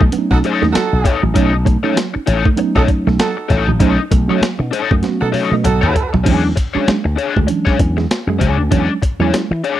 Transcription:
0.01 B1 A3, muted overdriven electric guitar stroke, kick
0.12 F#3 A3 B3 C#4 D4, closed hi-hat
0.18 D#4
0.31 B1 D#4 F#4 A4, muted overdriven electric guitar stroke, muted clean electric guitar stroke, kick, snare
0.44 D#4 A4 C#5, closed hi-hat
0.62 D#2 A3, muted overdriven electric guitar stroke, snare
0.73 F#3 D#4 F#4 A4, muted slap bass stroke, muted overdriven electric guitar stroke, snare, closed hi-hat
0.93 B1
1.04 D#4 A4 C#5, muted clean electric guitar stroke, kick, snare, closed hi-hat
1.22 A1 F#3, muted overdriven electric guitar stroke
1.34 B1 F#3 A3 C#4 D#4 A4 C#5, kick, closed hi-hat
1.53 muted overdriven electric guitar stroke, muted clean electric guitar stroke
1.64 A3 C#4 F#4, muted overdriven electric guitar stroke, kick, closed hi-hat
1.83 F#3 A3 C#4 D#4 A4 C#5
1.96 F#3, snare, closed hi-hat
2.13 C#4 D#4, muted overdriven electric guitar stroke, muted slap bass stroke
2.26 A1 D#4 A4 C#5, muted clean electric guitar stroke, closed hi-hat
2.45 A3, muted overdriven electric guitar stroke, kick
2.56 F#3 A3 B3 C#4 D#4, muted overdriven electric guitar stroke, closed hi-hat
2.76 B1 D#4 F#4 A4 C#5, kick, snare
2.88 muted overdriven electric guitar stroke, kick, closed hi-hat
3.07 B1 A3, muted overdriven electric guitar stroke, snare
3.19 F#3 D#4 F#4 A4, snare, closed hi-hat
3.37 muted overdriven electric guitar stroke
3.48 A1 D#4 A4 C#5, muted clean electric guitar stroke, kick, snare, closed hi-hat
3.67 A1 F#3, muted overdriven electric guitar stroke
3.80 B1 F#3 A3 C#4 D#4 A4 C#5, kick, closed hi-hat
3.98 muted overdriven electric guitar stroke, muted clean electric guitar stroke
4.11 B1 A3 C#4 D#4, muted overdriven electric guitar stroke, kick, closed hi-hat
4.28 F#3 A3 C#4 D#4 F#4 A4 C#5
4.41 F#3, muted slap bass stroke, snare, closed hi-hat
4.59 B2 C#4 D#4, muted overdriven electric guitar stroke
4.71 C#4 D#4 A4 C#5, muted clean electric guitar stroke, closed hi-hat
4.90 F#2 A3, muted overdriven electric guitar stroke, kick
5.02 F#3 A3 B3 C#4 F#4, snare, closed hi-hat
5.21 B2 D#4 F#4 A4, muted overdriven electric guitar stroke, muted clean electric guitar stroke
5.32 D#4 A4 C#5, open hi-hat, high tom
5.51 B2 A3, muted overdriven electric guitar stroke
5.64 B1 F#3 D#4 F#4 A4, muted overdriven electric guitar stroke, closed hi-hat, mid tom
5.81 D#2 D#4 A4 C#5, mid tom
5.95 muted overdriven electric guitar stroke, muted clean electric guitar stroke, closed hi-hat, floor tom
6.13 B1 F#3, muted overdriven electric guitar stroke, floor tom
6.24 E2 F#3 G#3 C#4 D4 G#4 C#5, kick, closed hi-hat, crash
6.28 E3
6.44 muted overdriven electric guitar stroke
6.56 muted overdriven electric guitar stroke, muted clean electric guitar stroke, kick, closed hi-hat
6.74 F#3 G#3 C#4 D4 G#4 C#5, muted slap bass stroke
6.88 G#3, muted slap bass stroke, snare, closed hi-hat
7.04 D2, muted overdriven electric guitar stroke, muted clean electric guitar stroke
7.16 C#4 D4 G#4 C#5, closed hi-hat
7.35 D2 G#3, muted overdriven electric guitar stroke, kick
7.47 E3 F#3 G#3 C#4 D4, muted overdriven electric guitar stroke, closed hi-hat
7.65 D4 G#4 C#5, kick, snare
7.78 E2, muted overdriven electric guitar stroke, muted clean electric guitar stroke, kick, closed hi-hat
7.97 G#3, muted overdriven electric guitar stroke, snare
8.11 muted clean electric guitar stroke, snare, closed hi-hat
8.27 F#2 G#3, muted overdriven electric guitar stroke
8.39 C#2 F#3 D4 G#4 C#5, kick, snare, closed hi-hat
8.58 D2 C#4 D4, muted overdriven electric guitar stroke
8.71 E2 E3 F#3 G#3 C#4 D4 G#4 C#5, kick, closed hi-hat
8.90 muted overdriven electric guitar stroke
9.02 muted overdriven electric guitar stroke, muted clean electric guitar stroke, kick, closed hi-hat
9.19 E2 F#3 G#3 C#4 D4 E4 G#4 C#5
9.33 G#3, muted slap bass stroke, snare, closed hi-hat
9.51 E3, muted overdriven electric guitar stroke, muted clean electric guitar stroke
9.63 C#4 D4 G#4 C#5, closed hi-hat

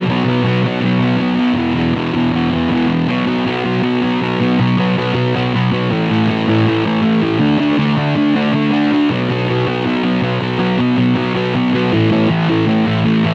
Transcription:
Already playing: B3
0.05 B2 F#3
0.11 B3
0.25 B3
0.30 F#3
0.44 B2 F#3
0.48 B3
0.63 F#3 B3
0.68 B2
0.81 B2 F#3
0.85 B3
0.99 B3
1.04 F#3
1.17 B2 F#3
1.21 B3
1.35 B3
1.39 F#3
1.53 E2 B2
1.58 E3
1.75 E3
1.79 B2
1.93 E2 B2
1.98 E3
2.12 B2 E3
2.17 E2
2.31 E2 B2
2.35 E3
2.51 E3
2.56 B2
2.68 E2 B2
2.74 E3
2.88 E3
2.94 B2
3.08 B2 F#3 B3
3.26 B2 F#3 B3
3.45 B2 F#3 B3
3.64 B2 F#3 B3
3.82 B2 F#3 B3
4.01 B2 F#3 B3
4.21 B2 F#3 B3
4.40 B2 F#3 B3
4.59 B2 F#3 B3
4.77 B2 F#3 B3
4.97 B2 F#3 B3
5.13 B2 F#3 B3
5.35 B2 F#3 B3
5.54 B2 F#3 B3
5.72 B2 F#3 B3
5.91 A2 E3 A3
6.10 A2 E3 A3
6.29 A2 E3 A3
6.47 A2 E3 A3
6.66 A2 E3 A3
6.85 A2 E3 A3
7.02 A2 E3 A3
7.21 A2 E3 A3
7.39 D3 A3 D4
7.58 D3 A3 D4
7.77 D3 A3 D4
7.96 D3 A3 D4
8.15 D3 A3 D4
8.34 D3 A3 D4
8.53 D3 A3 D4
8.71 D3 A3 D4
8.92 D3 A3 D4
9.10 B2 F#3 B3
9.30 B2 F#3 B3
9.48 B2 F#3 B3
9.66 B2 F#3 B3
9.84 B2 F#3 B3
10.03 B2 F#3 B3
10.21 B2 F#3 B3
10.41 B2 F#3 B3
10.59 B2 F#3 B3
10.79 B2 F#3 B3
10.97 B2 F#3 B3
11.15 B2 F#3 B3
11.35 B2 F#3 B3
11.54 B2 F#3 B3
11.73 B2 F#3 B3
11.92 A2 E3 A3
12.11 A2 E3 A3
12.28 A2 E3 A3
12.49 A2 E3 A3
12.66 A2 E3 A3
12.86 A2 E3 A3
13.04 A2 E3 A3
13.24 A2 E3 A3

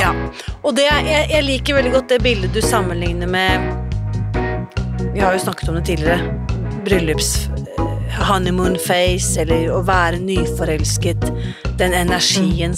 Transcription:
0.04 B1 B3 E4 G#4 C#5, kick, closed hi-hat
0.26 closed hi-hat
0.48 kick, closed hi-hat
0.70 closed hi-hat
0.90 C#2 B3 E4 G#4 C#5, kick, closed hi-hat
1.34 B1, kick, cross-stick, closed hi-hat
1.56 closed hi-hat
1.77 B3 E4 G#4 C#5, kick, closed hi-hat
2.20 B1, kick, crash
2.42 B2 F#3, closed hi-hat
2.62 A#1 A#3 B3 D#4 F#4 A#4 D#5, kick, closed hi-hat
2.85 B2 F#3
3.06 A#1, kick, cross-stick, closed hi-hat
3.28 B2 F#3, closed hi-hat
3.48 B1 A#3 B3 D#4 F#4 A#4 D#5, kick, closed hi-hat
3.70 F#4 A#4, closed hi-hat
3.92 G#1, kick, closed hi-hat
4.13 B2 F#3, closed hi-hat
4.34 A#1 A#3 B3 D#4 F#4 A#4 D#5, kick, closed hi-hat
4.56 B2 F#3
4.77 B1, kick, cross-stick, closed hi-hat
4.99 B2 F#3 F#4 A#4, closed hi-hat
5.20 A#3 B3 D#4 F#4 A#4 D#5, kick, closed hi-hat
5.42 B2 F#3, muted clean electric guitar stroke
5.63 C#2, kick, closed hi-hat
5.84 C#3 G#3, closed hi-hat
6.05 B1 B3 C#4 E4 G#4 B4 E5, kick, closed hi-hat
6.28 C#3 G#3
6.49 A#1, kick, cross-stick, closed hi-hat
6.71 C#3 G#3, closed hi-hat
6.91 B1 B3 C#4 E4 G#4 B4, kick, closed hi-hat
7.13 C#3 G#3 G#4 B4, closed hi-hat
7.35 C#2, kick, closed hi-hat
7.57 C#3 G#3, closed hi-hat
7.78 G#1 B3 C#4 E4 G#4 B4, kick, closed hi-hat
8.00 A#1
8.21 B1, kick, cross-stick, closed hi-hat
8.43 C#3 G#3, closed hi-hat
8.63 B3 C#4 E4 G#4 B4, kick, closed hi-hat
8.86 C#3 G#3
9.07 B1, kick, closed hi-hat
9.29 B2 F#3, closed hi-hat
9.50 A#1 A#3 B3 D#4 F#4 A#4, kick, closed hi-hat
9.71 B2 F#3
9.93 A#1, kick, cross-stick, closed hi-hat
10.15 B2 F#3, closed hi-hat
10.36 B1 A#3 B3 D#4 F#4 A#4, kick, closed hi-hat
10.58 F#4 A#4, closed hi-hat
10.79 G#1, kick, closed hi-hat
11.01 B2 F#3, closed hi-hat
11.21 A#1 A#3 B3 D#4 F#4 A#4, kick, closed hi-hat
11.44 B2 F#3, closed hi-hat
11.65 B1, kick, cross-stick, closed hi-hat
11.86 B2 F#3 F#4 A#4, closed hi-hat
12.07 A#3 B3 D#4 F#4 A#4, kick, closed hi-hat
12.30 B2 F#3
12.51 C#2, kick, closed hi-hat

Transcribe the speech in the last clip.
ja. Og det, jeg, jeg liker veldig godt det bildet du sammenligner med Vi har jo snakket om det tidligere. Bryllups eh, honeymoon face, eller å være nyforelsket. Den energien mm.